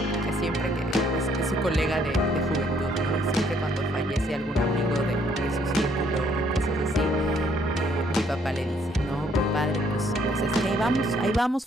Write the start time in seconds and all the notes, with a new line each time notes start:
Already playing: G#1 G#2 A#3 C4 F4 G#4 C5
0.14 ride bell
0.53 A#1 C5, ride bell
0.94 C2 C3 G#3 A#3 E4 G#4 A#4 C5 D#5, snare, clap, ride bell
1.35 ride bell
1.73 E1 G#4, kick, ride bell
2.14 F1 F3 G#3 C4 D#4 F4 G4, kick, ride bell
2.18 D#5
2.55 ride bell
2.89 F5
2.95 G1 F4 G4 D#5, ride bell
3.35 snare, clap, ride bell
3.76 ride bell
4.16 A1 C5, kick, ride bell
4.55 A#1 A#2 F#3 G#3 C#4 D4 F#4 G#4 A#4 C#5, kick, ride bell
4.63 D4
4.96 ride bell
5.36 C#2 B4, ride bell
5.76 F#4 G#4 C#5, snare, clap, ride bell
6.16 ride bell
6.56 D2 A#4, kick, ride bell
6.94 D#2 D#3 F3 G#3 C#4 D#4 G#4 A#4, kick, ride bell
6.99 D#5
7.36 ride bell
7.75 F2, ride bell
8.15 snare, clap, ride bell
8.56 ride bell
8.95 G1 F3 G#3 C#4, kick, ride bell
9.34 G#1 G#2 C3 G#3 A#3 D#4 G4 C5, kick, ride bell
9.74 C#5, ride bell
10.15 A#1 G4 C5 D#5, ride bell
10.54 snare, clap, ride bell
10.95 ride bell
11.34 ride bell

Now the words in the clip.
que siempre que es, su colega de, juventud, ¿no? Y siempre cuando fallece algún amigo de, su círculo o cosas así, eh, mi papá le dice, no, compadre, pues, pues es que ahí vamos, ahí vamos